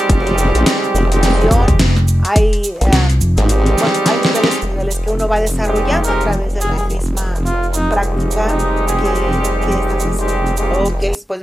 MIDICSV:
0, 0, Header, 1, 6, 480
1, 0, Start_track
1, 0, Key_signature, -4, "minor"
1, 0, Tempo, 566038
1, 81, Time_signature, 4, 2, 24, 8
1, 9454, End_track
2, 0, Start_track
2, 0, Title_t, "Trumpet"
2, 0, Program_c, 0, 56
2, 5124, Note_on_c, 0, 70, 87
2, 5310, Note_off_c, 0, 70, 0
2, 5600, Note_on_c, 0, 68, 89
2, 5694, Note_off_c, 0, 68, 0
2, 5748, Note_on_c, 0, 68, 77
2, 5808, Note_off_c, 0, 68, 0
2, 6320, Note_on_c, 0, 65, 87
2, 6508, Note_off_c, 0, 65, 0
2, 6563, Note_on_c, 0, 63, 88
2, 6749, Note_off_c, 0, 63, 0
2, 7187, Note_on_c, 0, 63, 85
2, 7503, Note_off_c, 0, 63, 0
2, 7524, Note_on_c, 0, 68, 84
2, 7615, Note_off_c, 0, 68, 0
2, 7668, Note_on_c, 0, 68, 76
2, 7728, Note_off_c, 0, 68, 0
2, 9454, End_track
3, 0, Start_track
3, 0, Title_t, "Horn section"
3, 0, Program_c, 1, 61
3, 0, Note_on_c, 1, 55, 105
3, 0, Note_on_c, 1, 56, 102
3, 0, Note_on_c, 1, 60, 90
3, 0, Note_on_c, 1, 63, 93
3, 0, Note_on_c, 1, 67, 114
3, 912, Note_off_c, 1, 55, 0
3, 912, Note_off_c, 1, 56, 0
3, 912, Note_off_c, 1, 60, 0
3, 912, Note_off_c, 1, 63, 0
3, 912, Note_off_c, 1, 67, 0
3, 946, Note_on_c, 1, 63, 83
3, 947, Note_on_c, 1, 55, 95
3, 947, Note_on_c, 1, 56, 94
3, 947, Note_on_c, 1, 60, 87
3, 947, Note_on_c, 1, 67, 104
3, 1259, Note_off_c, 1, 55, 0
3, 1259, Note_off_c, 1, 56, 0
3, 1259, Note_off_c, 1, 60, 0
3, 1259, Note_off_c, 1, 63, 0
3, 1259, Note_off_c, 1, 67, 0
3, 1282, Note_on_c, 1, 55, 93
3, 1282, Note_on_c, 1, 56, 95
3, 1282, Note_on_c, 1, 60, 85
3, 1282, Note_on_c, 1, 67, 101
3, 1283, Note_on_c, 1, 63, 89
3, 1486, Note_off_c, 1, 55, 0
3, 1486, Note_off_c, 1, 56, 0
3, 1486, Note_off_c, 1, 60, 0
3, 1486, Note_off_c, 1, 63, 0
3, 1486, Note_off_c, 1, 67, 0
3, 2865, Note_on_c, 1, 63, 90
3, 2866, Note_on_c, 1, 55, 99
3, 2866, Note_on_c, 1, 60, 89
3, 2866, Note_on_c, 1, 67, 108
3, 2867, Note_on_c, 1, 56, 97
3, 3662, Note_off_c, 1, 55, 0
3, 3662, Note_off_c, 1, 56, 0
3, 3662, Note_off_c, 1, 60, 0
3, 3662, Note_off_c, 1, 63, 0
3, 3662, Note_off_c, 1, 67, 0
3, 3681, Note_on_c, 1, 55, 95
3, 3681, Note_on_c, 1, 56, 93
3, 3681, Note_on_c, 1, 60, 83
3, 3681, Note_on_c, 1, 63, 85
3, 3681, Note_on_c, 1, 67, 104
3, 3885, Note_off_c, 1, 56, 0
3, 3886, Note_off_c, 1, 55, 0
3, 3886, Note_off_c, 1, 60, 0
3, 3886, Note_off_c, 1, 63, 0
3, 3886, Note_off_c, 1, 67, 0
3, 4786, Note_on_c, 1, 55, 90
3, 4786, Note_on_c, 1, 56, 83
3, 4786, Note_on_c, 1, 60, 80
3, 4786, Note_on_c, 1, 67, 98
3, 4787, Note_on_c, 1, 63, 81
3, 5098, Note_off_c, 1, 56, 0
3, 5098, Note_off_c, 1, 60, 0
3, 5099, Note_off_c, 1, 55, 0
3, 5099, Note_off_c, 1, 63, 0
3, 5099, Note_off_c, 1, 67, 0
3, 5121, Note_on_c, 1, 55, 83
3, 5121, Note_on_c, 1, 56, 85
3, 5121, Note_on_c, 1, 60, 78
3, 5121, Note_on_c, 1, 63, 82
3, 5121, Note_on_c, 1, 67, 90
3, 5325, Note_off_c, 1, 56, 0
3, 5325, Note_off_c, 1, 60, 0
3, 5325, Note_off_c, 1, 63, 0
3, 5326, Note_off_c, 1, 55, 0
3, 5326, Note_off_c, 1, 67, 0
3, 6706, Note_on_c, 1, 55, 97
3, 6706, Note_on_c, 1, 56, 93
3, 6706, Note_on_c, 1, 60, 87
3, 6706, Note_on_c, 1, 63, 88
3, 6706, Note_on_c, 1, 67, 105
3, 8591, Note_off_c, 1, 55, 0
3, 8591, Note_off_c, 1, 56, 0
3, 8591, Note_off_c, 1, 60, 0
3, 8591, Note_off_c, 1, 63, 0
3, 8591, Note_off_c, 1, 67, 0
3, 8628, Note_on_c, 1, 55, 86
3, 8628, Note_on_c, 1, 56, 87
3, 8628, Note_on_c, 1, 60, 80
3, 8628, Note_on_c, 1, 63, 81
3, 8628, Note_on_c, 1, 67, 94
3, 8939, Note_off_c, 1, 55, 0
3, 8939, Note_off_c, 1, 63, 0
3, 8939, Note_off_c, 1, 67, 0
3, 8940, Note_off_c, 1, 56, 0
3, 8940, Note_off_c, 1, 60, 0
3, 8963, Note_on_c, 1, 55, 88
3, 8963, Note_on_c, 1, 56, 87
3, 8963, Note_on_c, 1, 60, 77
3, 8963, Note_on_c, 1, 63, 76
3, 8963, Note_on_c, 1, 67, 96
3, 9167, Note_off_c, 1, 55, 0
3, 9167, Note_off_c, 1, 56, 0
3, 9167, Note_off_c, 1, 60, 0
3, 9167, Note_off_c, 1, 63, 0
3, 9167, Note_off_c, 1, 67, 0
3, 9454, End_track
4, 0, Start_track
4, 0, Title_t, "Wobble bass"
4, 0, Program_c, 2, 39
4, 80, Note_on_c, 2, 29, 99
4, 442, Note_off_c, 2, 29, 0
4, 466, Note_on_c, 2, 34, 102
4, 546, Note_off_c, 2, 34, 0
4, 802, Note_on_c, 2, 29, 95
4, 1266, Note_off_c, 2, 29, 0
4, 1279, Note_on_c, 2, 41, 94
4, 1402, Note_off_c, 2, 41, 0
4, 2386, Note_on_c, 2, 34, 103
4, 2466, Note_off_c, 2, 34, 0
4, 2864, Note_on_c, 2, 32, 96
4, 3185, Note_off_c, 2, 32, 0
4, 3922, Note_on_c, 2, 29, 90
4, 9454, Note_off_c, 2, 29, 0
4, 9454, End_track
5, 0, Start_track
5, 0, Title_t, "Fingered electric bass"
5, 0, Program_c, 3, 33
5, 1426, Note_on_c, 3, 29, 100
5, 1506, Note_off_c, 3, 29, 0
5, 1521, Note_on_c, 3, 29, 93
5, 1883, Note_off_c, 3, 29, 0
5, 2480, Note_on_c, 3, 36, 97
5, 2706, Note_off_c, 3, 36, 0
5, 2721, Note_on_c, 3, 29, 102
5, 2843, Note_off_c, 3, 29, 0
5, 9454, End_track
6, 0, Start_track
6, 0, Title_t, "Drums"
6, 80, Note_on_c, 9, 36, 111
6, 81, Note_on_c, 9, 42, 66
6, 85, Note_on_c, 9, 69, 46
6, 165, Note_off_c, 9, 36, 0
6, 166, Note_off_c, 9, 42, 0
6, 170, Note_off_c, 9, 69, 0
6, 227, Note_on_c, 9, 69, 24
6, 228, Note_on_c, 9, 42, 36
6, 312, Note_off_c, 9, 42, 0
6, 312, Note_off_c, 9, 69, 0
6, 322, Note_on_c, 9, 69, 102
6, 407, Note_off_c, 9, 69, 0
6, 465, Note_on_c, 9, 69, 36
6, 467, Note_on_c, 9, 42, 54
6, 550, Note_off_c, 9, 69, 0
6, 552, Note_off_c, 9, 42, 0
6, 562, Note_on_c, 9, 38, 111
6, 562, Note_on_c, 9, 42, 64
6, 568, Note_on_c, 9, 69, 53
6, 647, Note_off_c, 9, 38, 0
6, 647, Note_off_c, 9, 42, 0
6, 653, Note_off_c, 9, 69, 0
6, 710, Note_on_c, 9, 69, 26
6, 795, Note_off_c, 9, 69, 0
6, 807, Note_on_c, 9, 69, 83
6, 892, Note_off_c, 9, 69, 0
6, 947, Note_on_c, 9, 42, 53
6, 950, Note_on_c, 9, 69, 41
6, 1032, Note_off_c, 9, 42, 0
6, 1035, Note_off_c, 9, 69, 0
6, 1042, Note_on_c, 9, 38, 61
6, 1042, Note_on_c, 9, 42, 65
6, 1042, Note_on_c, 9, 69, 52
6, 1127, Note_off_c, 9, 38, 0
6, 1127, Note_off_c, 9, 42, 0
6, 1127, Note_off_c, 9, 69, 0
6, 1193, Note_on_c, 9, 69, 25
6, 1277, Note_off_c, 9, 69, 0
6, 1280, Note_on_c, 9, 36, 103
6, 1287, Note_on_c, 9, 69, 102
6, 1365, Note_off_c, 9, 36, 0
6, 1372, Note_off_c, 9, 69, 0
6, 1425, Note_on_c, 9, 36, 106
6, 1427, Note_on_c, 9, 42, 50
6, 1428, Note_on_c, 9, 69, 40
6, 1510, Note_off_c, 9, 36, 0
6, 1512, Note_off_c, 9, 42, 0
6, 1513, Note_off_c, 9, 69, 0
6, 1522, Note_on_c, 9, 38, 116
6, 1522, Note_on_c, 9, 42, 70
6, 1522, Note_on_c, 9, 69, 49
6, 1607, Note_off_c, 9, 38, 0
6, 1607, Note_off_c, 9, 42, 0
6, 1607, Note_off_c, 9, 69, 0
6, 1666, Note_on_c, 9, 40, 42
6, 1667, Note_on_c, 9, 69, 23
6, 1751, Note_off_c, 9, 40, 0
6, 1752, Note_off_c, 9, 69, 0
6, 1761, Note_on_c, 9, 69, 87
6, 1846, Note_off_c, 9, 69, 0
6, 1906, Note_on_c, 9, 42, 55
6, 1912, Note_on_c, 9, 69, 41
6, 1991, Note_off_c, 9, 42, 0
6, 1997, Note_off_c, 9, 69, 0
6, 2000, Note_on_c, 9, 36, 111
6, 2000, Note_on_c, 9, 42, 71
6, 2005, Note_on_c, 9, 69, 51
6, 2085, Note_off_c, 9, 36, 0
6, 2085, Note_off_c, 9, 42, 0
6, 2089, Note_off_c, 9, 69, 0
6, 2144, Note_on_c, 9, 42, 39
6, 2149, Note_on_c, 9, 69, 27
6, 2229, Note_off_c, 9, 42, 0
6, 2234, Note_off_c, 9, 69, 0
6, 2236, Note_on_c, 9, 69, 88
6, 2321, Note_off_c, 9, 69, 0
6, 2385, Note_on_c, 9, 42, 56
6, 2388, Note_on_c, 9, 69, 38
6, 2470, Note_off_c, 9, 42, 0
6, 2473, Note_off_c, 9, 69, 0
6, 2481, Note_on_c, 9, 38, 115
6, 2481, Note_on_c, 9, 42, 67
6, 2489, Note_on_c, 9, 69, 47
6, 2566, Note_off_c, 9, 38, 0
6, 2566, Note_off_c, 9, 42, 0
6, 2574, Note_off_c, 9, 69, 0
6, 2625, Note_on_c, 9, 42, 37
6, 2634, Note_on_c, 9, 69, 27
6, 2710, Note_off_c, 9, 42, 0
6, 2718, Note_off_c, 9, 69, 0
6, 2721, Note_on_c, 9, 69, 100
6, 2806, Note_off_c, 9, 69, 0
6, 2858, Note_on_c, 9, 69, 35
6, 2865, Note_on_c, 9, 40, 39
6, 2865, Note_on_c, 9, 42, 52
6, 2943, Note_off_c, 9, 69, 0
6, 2950, Note_off_c, 9, 40, 0
6, 2950, Note_off_c, 9, 42, 0
6, 2961, Note_on_c, 9, 42, 66
6, 2961, Note_on_c, 9, 69, 51
6, 3046, Note_off_c, 9, 42, 0
6, 3046, Note_off_c, 9, 69, 0
6, 3105, Note_on_c, 9, 69, 27
6, 3107, Note_on_c, 9, 42, 40
6, 3190, Note_off_c, 9, 69, 0
6, 3192, Note_off_c, 9, 42, 0
6, 3202, Note_on_c, 9, 38, 28
6, 3204, Note_on_c, 9, 69, 98
6, 3251, Note_off_c, 9, 38, 0
6, 3251, Note_on_c, 9, 38, 39
6, 3281, Note_off_c, 9, 38, 0
6, 3281, Note_on_c, 9, 38, 51
6, 3289, Note_off_c, 9, 69, 0
6, 3345, Note_on_c, 9, 42, 54
6, 3352, Note_on_c, 9, 69, 41
6, 3366, Note_off_c, 9, 38, 0
6, 3430, Note_off_c, 9, 42, 0
6, 3437, Note_off_c, 9, 69, 0
6, 3441, Note_on_c, 9, 38, 70
6, 3441, Note_on_c, 9, 42, 70
6, 3441, Note_on_c, 9, 69, 51
6, 3526, Note_off_c, 9, 38, 0
6, 3526, Note_off_c, 9, 42, 0
6, 3526, Note_off_c, 9, 69, 0
6, 3588, Note_on_c, 9, 42, 38
6, 3591, Note_on_c, 9, 69, 28
6, 3601, Note_on_c, 9, 38, 83
6, 3672, Note_off_c, 9, 42, 0
6, 3676, Note_off_c, 9, 69, 0
6, 3686, Note_off_c, 9, 38, 0
6, 3687, Note_on_c, 9, 69, 94
6, 3761, Note_on_c, 9, 38, 101
6, 3772, Note_off_c, 9, 69, 0
6, 3827, Note_on_c, 9, 42, 55
6, 3832, Note_on_c, 9, 69, 43
6, 3846, Note_off_c, 9, 38, 0
6, 3912, Note_off_c, 9, 42, 0
6, 3914, Note_off_c, 9, 69, 0
6, 3914, Note_on_c, 9, 69, 47
6, 3999, Note_off_c, 9, 69, 0
6, 4070, Note_on_c, 9, 69, 24
6, 4155, Note_off_c, 9, 69, 0
6, 4164, Note_on_c, 9, 69, 91
6, 4249, Note_off_c, 9, 69, 0
6, 4303, Note_on_c, 9, 69, 40
6, 4388, Note_off_c, 9, 69, 0
6, 4403, Note_on_c, 9, 69, 47
6, 4488, Note_off_c, 9, 69, 0
6, 4544, Note_on_c, 9, 69, 24
6, 4629, Note_off_c, 9, 69, 0
6, 4637, Note_on_c, 9, 69, 90
6, 4722, Note_off_c, 9, 69, 0
6, 4783, Note_on_c, 9, 69, 38
6, 4868, Note_off_c, 9, 69, 0
6, 4882, Note_on_c, 9, 69, 48
6, 4966, Note_off_c, 9, 69, 0
6, 5027, Note_on_c, 9, 69, 26
6, 5112, Note_off_c, 9, 69, 0
6, 5122, Note_on_c, 9, 69, 83
6, 5206, Note_off_c, 9, 69, 0
6, 5264, Note_on_c, 9, 69, 37
6, 5349, Note_off_c, 9, 69, 0
6, 5364, Note_on_c, 9, 69, 50
6, 5449, Note_off_c, 9, 69, 0
6, 5508, Note_on_c, 9, 69, 23
6, 5593, Note_off_c, 9, 69, 0
6, 5603, Note_on_c, 9, 69, 93
6, 5687, Note_off_c, 9, 69, 0
6, 5747, Note_on_c, 9, 69, 41
6, 5832, Note_off_c, 9, 69, 0
6, 5850, Note_on_c, 9, 69, 48
6, 5935, Note_off_c, 9, 69, 0
6, 5981, Note_on_c, 9, 69, 26
6, 6066, Note_off_c, 9, 69, 0
6, 6081, Note_on_c, 9, 69, 98
6, 6166, Note_off_c, 9, 69, 0
6, 6236, Note_on_c, 9, 69, 35
6, 6320, Note_off_c, 9, 69, 0
6, 6327, Note_on_c, 9, 69, 51
6, 6412, Note_off_c, 9, 69, 0
6, 6471, Note_on_c, 9, 69, 26
6, 6555, Note_off_c, 9, 69, 0
6, 6561, Note_on_c, 9, 69, 91
6, 6646, Note_off_c, 9, 69, 0
6, 6715, Note_on_c, 9, 69, 36
6, 6800, Note_off_c, 9, 69, 0
6, 6808, Note_on_c, 9, 69, 49
6, 6893, Note_off_c, 9, 69, 0
6, 6953, Note_on_c, 9, 69, 27
6, 7038, Note_off_c, 9, 69, 0
6, 7047, Note_on_c, 9, 69, 91
6, 7132, Note_off_c, 9, 69, 0
6, 7197, Note_on_c, 9, 69, 39
6, 7281, Note_off_c, 9, 69, 0
6, 7287, Note_on_c, 9, 69, 53
6, 7372, Note_off_c, 9, 69, 0
6, 7434, Note_on_c, 9, 69, 23
6, 7519, Note_off_c, 9, 69, 0
6, 7530, Note_on_c, 9, 69, 93
6, 7615, Note_off_c, 9, 69, 0
6, 7673, Note_on_c, 9, 69, 39
6, 7758, Note_off_c, 9, 69, 0
6, 7760, Note_on_c, 9, 69, 46
6, 7845, Note_off_c, 9, 69, 0
6, 7908, Note_on_c, 9, 69, 27
6, 7993, Note_off_c, 9, 69, 0
6, 8008, Note_on_c, 9, 69, 101
6, 8093, Note_off_c, 9, 69, 0
6, 8156, Note_on_c, 9, 69, 37
6, 8238, Note_off_c, 9, 69, 0
6, 8238, Note_on_c, 9, 69, 56
6, 8323, Note_off_c, 9, 69, 0
6, 8391, Note_on_c, 9, 69, 27
6, 8476, Note_off_c, 9, 69, 0
6, 8479, Note_on_c, 9, 69, 92
6, 8563, Note_off_c, 9, 69, 0
6, 8633, Note_on_c, 9, 69, 37
6, 8718, Note_off_c, 9, 69, 0
6, 8719, Note_on_c, 9, 69, 49
6, 8804, Note_off_c, 9, 69, 0
6, 8872, Note_on_c, 9, 69, 29
6, 8956, Note_off_c, 9, 69, 0
6, 8961, Note_on_c, 9, 69, 86
6, 9045, Note_off_c, 9, 69, 0
6, 9106, Note_on_c, 9, 69, 40
6, 9190, Note_off_c, 9, 69, 0
6, 9203, Note_on_c, 9, 69, 52
6, 9288, Note_off_c, 9, 69, 0
6, 9341, Note_on_c, 9, 69, 26
6, 9426, Note_off_c, 9, 69, 0
6, 9454, End_track
0, 0, End_of_file